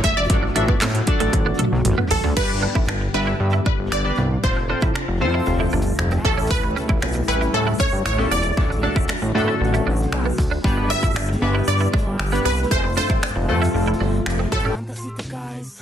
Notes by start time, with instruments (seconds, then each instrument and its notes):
Already playing: analog synth pad C#3 G3 A3 E4
0.04 analog synth bass F#1, synth arpeggio sound G3, clean electric guitar A3, synth pluck E5, kick, closed hi-hat
0.17 analog synth bass E1, synth arpeggio sound C#4, synth pluck D5
0.30 analog synth bass A1, analog synth pad D3 F#3 A3 F#4, synth arpeggio sound F#3, synth keys D4 F#4 A4 D5, kick, closed hi-hat
0.43 synth arpeggio sound A3, muted clean electric guitar stroke
0.56 analog synth bass A1, synth arpeggio sound F#3, synth keys D4 F#4 A4 E5, clean electric guitar D4, closed hi-hat
0.68 clean electric guitar B3, kick
0.82 analog synth bass A2, synth arpeggio sound F#3, clean electric guitar A3, snare, clap, closed hi-hat
0.94 synth arpeggio sound F#4, muted clean electric guitar stroke, closed hi-hat
1.07 synth arpeggio sound F#3, synth keys D4 F#4 A4 D5, kick, closed hi-hat
1.20 analog synth bass A1, clean electric guitar A3, synth arpeggio sound A3, closed hi-hat
1.33 analog synth bass A1, synth arpeggio sound F#3, muted clean electric guitar stroke, kick, closed hi-hat, high tom
1.46 clean electric guitar B3, synth arpeggio sound D4
1.59 analog synth bass B1, synth arpeggio sound F#3, clean electric guitar A3, closed hi-hat, mid tom
1.72 analog synth bass B1
1.85 analog synth bass A1, synth arpeggio sound F#3, closed hi-hat, mid tom
1.98 synth arpeggio sound A3, clean electric guitar B3, mid tom
2.11 analog synth bass A1, synth arpeggio sound F#3, synth pluck A4, muted clean electric guitar stroke, floor tom, open hi-hat
2.24 analog synth bass D2, clean electric guitar A3, synth arpeggio sound D4, floor tom
2.36 analog synth bass G1, analog synth pad D3 G3 B3 G4, synth keys D4 G4 B4 D5, synth pluck B4, kick, crash
2.50 muted clean electric guitar stroke
2.62 clean electric guitar D4
2.75 analog synth bass A1, clean electric guitar E4, kick
2.88 analog synth bass G1, clean electric guitar D4, finger snap
3.01 muted clean electric guitar stroke
3.14 analog synth bass G1, synth keys D4 G4 B4 E5, synth pluck B4
3.27 clean electric guitar E4
3.40 analog synth bass G2, muted clean electric guitar stroke
3.53 clean electric guitar E4
3.66 clean electric guitar D4, kick
3.79 analog synth bass G1
3.92 analog synth bass G1, synth pluck D5, finger snap, muted clean electric guitar stroke
4.05 clean electric guitar B3, synth keys D4 G4 B4 D5
4.18 analog synth bass C2, clean electric guitar B3
4.43 analog synth bass F1, analog synth pad C3 F3 A3 F4, synth keys C4 F4 A4 C5, synth pluck C5, kick
4.57 muted clean electric guitar stroke
4.69 synth keys C4 F4 A4 C5, clean electric guitar D4
4.82 analog synth bass A1, clean electric guitar E4, kick
4.95 clean electric guitar D4, finger snap
5.08 analog synth bass F1, muted clean electric guitar stroke
5.21 analog synth bass F2, synth keys C4 F4 A4 C5
5.34 clean electric guitar E4
5.47 analog synth bass F1, muted clean electric guitar stroke
5.60 clean electric guitar E4
5.73 analog synth bass G1, clean electric guitar D4
5.99 analog synth bass F1, finger snap
6.12 clean electric guitar C4
6.24 analog synth bass A1, analog synth pad C#3 G3 E4, synth keys C#4 E4 G4 A4, synth pluck A4, muted clean electric guitar stroke, kick
6.38 clean electric guitar C#4
6.51 synth pluck B4, kick
6.63 muted clean electric guitar stroke
6.76 clean electric guitar C#4
6.89 analog synth bass A1, clean electric guitar E4, kick
7.02 analog synth bass B1, clean electric guitar C#4, finger snap
7.15 muted clean electric guitar stroke
7.28 analog synth bass A1, synth keys C#4 E4 G4 B4, synth pluck B4
7.41 clean electric guitar E4
7.54 analog synth bass A2, synth pluck A4, muted clean electric guitar stroke
7.67 clean electric guitar E4
7.80 clean electric guitar C#4, synth pluck C#5, kick
7.93 analog synth bass G2
8.06 analog synth bass A1, synth pluck C#5, finger snap, muted clean electric guitar stroke
8.18 clean electric guitar B3, synth keys C#4 E4 G4 A4
8.31 analog synth bass E1, clean electric guitar B3, synth pluck D5
8.57 analog synth bass A1, analog synth pad D3 F#3 F#4, synth keys A3 D4 F#4 A4, kick
8.70 muted clean electric guitar stroke
8.83 synth keys A3 D4 F#4 A4, clean electric guitar D4
8.96 analog synth bass F#1, clean electric guitar E4, kick
9.09 clean electric guitar D4, finger snap
9.22 analog synth bass A1, muted clean electric guitar stroke
9.35 analog synth bass A2, synth keys A3 D4 F#4 A4
9.48 clean electric guitar E4
9.61 analog synth bass A1, muted clean electric guitar stroke
9.74 clean electric guitar E4
9.87 analog synth bass A1, clean electric guitar D4
10.12 analog synth bass B1, finger snap
10.26 clean electric guitar B3
10.38 analog synth bass D2, muted clean electric guitar stroke, kick
10.51 clean electric guitar D4
10.64 analog synth bass G1, analog synth pad G3 B3 G4, synth keys B3 D4 G4 B4, kick
10.77 muted clean electric guitar stroke
10.90 clean electric guitar D4, synth pluck E5
11.03 analog synth bass A1, clean electric guitar E4, kick
11.16 analog synth bass G1, clean electric guitar D4, finger snap
11.29 muted clean electric guitar stroke
11.42 analog synth bass G1, synth keys B3 D4 G4 B4
11.55 clean electric guitar E4
11.68 analog synth bass G2, synth pluck D5, muted clean electric guitar stroke
11.81 clean electric guitar E4
11.93 clean electric guitar D4, kick
12.06 analog synth bass G1
12.19 analog synth bass G1, finger snap, muted clean electric guitar stroke
12.32 synth keys B3 D4 G4 B4, clean electric guitar B3
12.45 analog synth bass C2, clean electric guitar B3, synth pluck B4
12.71 analog synth bass F1, analog synth pad C3 F3 A3 F4, synth keys A3 C4 F4 A4, synth pluck C5, kick
12.84 muted clean electric guitar stroke
12.97 synth keys A3 C4 F4 A4, clean electric guitar D4, synth pluck C5
13.10 analog synth bass A1, clean electric guitar E4, kick
13.23 clean electric guitar D4, finger snap
13.36 analog synth bass F1, muted clean electric guitar stroke
13.49 analog synth bass F2, synth keys A3 C4 F4 A4
13.62 clean electric guitar E4
13.75 analog synth bass F1, muted clean electric guitar stroke
13.88 clean electric guitar E4
14.00 analog synth bass G1, clean electric guitar D4
14.26 analog synth bass F1, finger snap
14.39 clean electric guitar C4
14.52 analog synth bass A1, analog synth pad C#3 G3 E4, synth keys A3 C#4 E4 G4, synth pluck A4, muted clean electric guitar stroke, kick
14.65 clean electric guitar C#4